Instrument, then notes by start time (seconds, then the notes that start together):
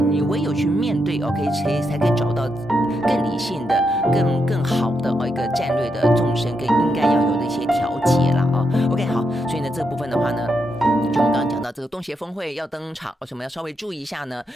grand piano
Already playing: G2 A#3 D4
0.21 D3
0.57 G2
0.92 D3
1.28 G2 G5
1.47 F5
1.65 D3 D5
2.01 A#1 A#2 F4 D5 A5
2.70 A3 A#3 D4 A#5
3.03 A3 A#3 D4 D5 F5 A5
3.70 G5
4.03 F1 F2 A4 C5 F5
4.70 A3 C4 F4
5.04 A3 C4 F4
5.37 G5
5.53 F5
5.69 D5
6.03 A#1 A#2 F4 D5 A5
6.68 A3 A#3 D4 A#5
7.02 A3 A#3 D4 D5 F5 A5
7.69 F5
8.02 F1 F2 C5 F5 A5
8.73 A3 C4 F4
9.09 A3 C4 F4
9.45 A5
9.80 F5
10.13 A#1 A#2 F4 D5 A5
10.48 D5
10.81 A3 A#3 D4 A#5
11.16 A3 A#3 D4 D5 F5 A5